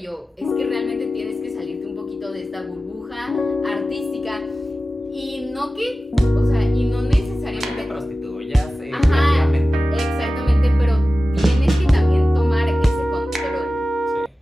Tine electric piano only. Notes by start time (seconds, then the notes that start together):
0.41 C#4 D#4
0.48 F#4 A#4
3.28 C#4 D#4
3.35 F#4 C#5
6.13 A#3 D#4
6.20 B3 F#4 A#4
8.99 C#4 D#4
9.06 G4 G#4
9.16 A#4
11.86 C#4 D#4
11.92 F#4 G#4
12.02 A#4